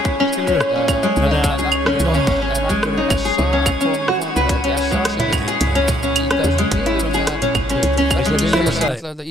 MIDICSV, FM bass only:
0, 0, Header, 1, 2, 480
1, 0, Start_track
1, 0, Tempo, 555556
1, 44, Time_signature, 4, 2, 24, 8
1, 7672, End_track
2, 0, Start_track
2, 0, Title_t, "FM bass"
2, 0, Program_c, 0, 39
2, 1008, Note_on_c, 0, 37, 95
2, 1675, Note_off_c, 0, 37, 0
2, 1726, Note_on_c, 0, 37, 88
2, 1901, Note_off_c, 0, 37, 0
2, 1964, Note_on_c, 0, 32, 94
2, 2633, Note_off_c, 0, 32, 0
2, 2682, Note_on_c, 0, 32, 82
2, 2859, Note_off_c, 0, 32, 0
2, 2925, Note_on_c, 0, 37, 95
2, 3156, Note_off_c, 0, 37, 0
2, 3161, Note_on_c, 0, 35, 80
2, 3253, Note_off_c, 0, 35, 0
2, 3768, Note_on_c, 0, 37, 71
2, 4673, Note_off_c, 0, 37, 0
2, 4845, Note_on_c, 0, 37, 96
2, 5513, Note_off_c, 0, 37, 0
2, 5564, Note_on_c, 0, 40, 92
2, 5740, Note_off_c, 0, 40, 0
2, 5801, Note_on_c, 0, 32, 95
2, 6472, Note_off_c, 0, 32, 0
2, 6523, Note_on_c, 0, 32, 85
2, 6700, Note_off_c, 0, 32, 0
2, 6765, Note_on_c, 0, 37, 88
2, 7672, Note_off_c, 0, 37, 0
2, 7672, End_track
0, 0, End_of_file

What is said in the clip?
skilur já, já Þannig að- En, en, akkur er, en akkur er SA að koma með það núna? Er ekki SA sem vil íta þessu niður og meðan ég veit ekki, eins og sagði ætla